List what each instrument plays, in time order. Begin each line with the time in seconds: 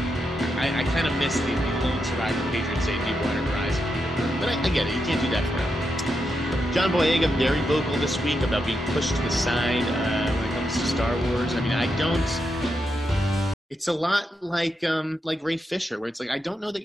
Already playing: picked electric bass E1, overdriven electric guitar E2 B2
0.14 picked electric bass E1, overdriven electric guitar E2 B2, crash
0.39 picked electric bass E1, overdriven electric guitar E2 C#3, snare, crash
0.62 picked electric bass E1, overdriven electric guitar E2 C#3, crash
0.85 picked electric bass E1, overdriven electric guitar E2 B2, tonewheel organ G3 B3 E4 B4 D#5, kick, crash
0.90 tonewheel organ E5
1.08 overdriven electric guitar E2 B2, tonewheel organ B4, crash
1.13 tonewheel organ E5
1.32 picked electric bass E1, overdriven electric guitar E2 C#3, tonewheel organ A4 D5, snare, crash
1.56 picked electric bass E1, overdriven electric guitar E2 C#3, tonewheel organ A4, kick, crash
1.60 tonewheel organ D5
1.71 snare
1.80 picked electric bass E1, overdriven electric guitar E2 B2, tonewheel organ E5, kick, crash
2.00 overdriven electric guitar E2, tonewheel organ G3 B3 E4
2.04 picked electric bass E1, overdriven electric guitar B2, crash
2.25 picked electric bass E1, overdriven electric guitar E2 C#3, tonewheel organ A4 C#5, crash
2.30 tonewheel organ D5, snare
2.51 picked electric bass E1, overdriven electric guitar E2 C#3, tonewheel organ A4 D5, crash
2.74 picked electric bass E1, overdriven electric guitar E2 B2, tonewheel organ A4 D5, kick, crash
2.98 overdriven electric guitar E2 B2, tonewheel organ G3 B3 E4 B4 E5, crash
3.22 picked electric bass E1, overdriven electric guitar E2 C#3, snare, crash
3.27 tonewheel organ B4 E5
3.46 picked electric bass E1, overdriven electric guitar E2 C#3, kick, crash
3.51 tonewheel organ B4 E5
3.69 picked electric bass E1, overdriven electric guitar E2 B2, tonewheel organ D#5 E5, kick, crash
3.93 picked electric bass E1, overdriven electric guitar E2 B2, crash
4.16 picked electric bass E1, overdriven electric guitar E2 C#3, snare, crash
4.30 snare
4.40 picked electric bass E1, overdriven electric guitar E2 C#3, crash
4.63 picked electric bass E1, overdriven electric guitar E2 B2, kick, crash
4.87 overdriven electric guitar E2 B2, tonewheel organ G3 B3 E4, crash
5.08 picked electric bass E1, overdriven electric guitar E2 C#3, tonewheel organ B4 D#5
5.13 tonewheel organ E5, snare, crash
5.34 picked electric bass E1, overdriven electric guitar E2 C#3, tonewheel organ D5 G5, kick, crash
5.56 picked electric bass E1, overdriven electric guitar E2 B2, tonewheel organ E5, kick, crash
5.80 picked electric bass E1, overdriven electric guitar E2 B2, crash
6.04 picked electric bass E1, overdriven electric guitar E2 C#3, snare, crash
6.27 picked electric bass E1, overdriven electric guitar E2 C#3, tonewheel organ A#4, crash
6.32 tonewheel organ B4
6.51 picked electric bass E1, overdriven electric guitar E2 B2, kick, crash
6.75 overdriven electric guitar E2 B2, tonewheel organ G3 B3, crash
6.79 tonewheel organ E4 D5
6.97 picked electric bass E1, overdriven electric guitar E2 C#3, snare, crash
7.02 tonewheel organ A4
7.21 picked electric bass E1, overdriven electric guitar E2 C#3, tonewheel organ A#4, kick, crash
7.27 tonewheel organ B4
7.45 picked electric bass E1, overdriven electric guitar E2 B2, tonewheel organ A#4, kick, crash
7.51 tonewheel organ B4
7.68 picked electric bass E1, overdriven electric guitar E2 B2, crash
7.72 tonewheel organ G3 B3 E4
7.91 picked electric bass E1, overdriven electric guitar E2 C#3, snare, crash
8.08 snare
8.15 picked electric bass E1, overdriven electric guitar E2 C#3, crash
8.38 picked electric bass E1, overdriven electric guitar E2 B2, kick, crash
8.63 overdriven electric guitar E2 B2, crash
8.86 picked electric bass E1, overdriven electric guitar E2 C#3, snare, crash
9.10 picked electric bass E1, overdriven electric guitar E2 C#3, tonewheel organ G3 B3 E4, kick, crash
9.16 tonewheel organ D5
9.23 snare
9.33 picked electric bass E1, overdriven electric guitar E2 B2, tonewheel organ B4, kick, crash
9.56 picked electric bass E1, overdriven electric guitar E2 B2, tonewheel organ B4, crash
9.79 picked electric bass E1, overdriven electric guitar E2 C#3, tonewheel organ G3 B3 G#4, snare, crash
9.83 tonewheel organ E4 A4
10.03 picked electric bass E1, overdriven electric guitar E2 C#3, crash
10.08 tonewheel organ E4
10.27 picked electric bass E1, overdriven electric guitar E2 B2, tonewheel organ G3 B3 E4, kick, crash
10.51 overdriven electric guitar E2 B2, crash
10.75 picked electric bass E1, overdriven electric guitar E2 C#3, snare, crash
10.96 picked electric bass E1, overdriven electric guitar E2 C#3, tonewheel organ G3 B3 E4, kick, crash
11.11 snare
11.21 picked electric bass E1, overdriven electric guitar E2 B2, kick, snare
11.35 snare
11.44 picked electric bass E1, overdriven electric guitar E2 B2, snare
11.57 mid tom
11.67 picked electric bass E1, overdriven electric guitar E2 C#3, mid tom
11.72 tonewheel organ G5
11.81 snare
11.91 picked electric bass E1, overdriven electric guitar E2 C#3, tonewheel organ B4 E5, floor tom
12.03 floor tom
12.14 picked electric bass E1, overdriven electric guitar E2 E3, kick, crash
12.38 open hi-hat
12.61 picked electric bass D2, overdriven electric guitar D3 D4, snare, open hi-hat
12.86 open hi-hat
13.08 picked electric bass G1, overdriven electric guitar G2 G3, kick, open hi-hat
13.33 open hi-hat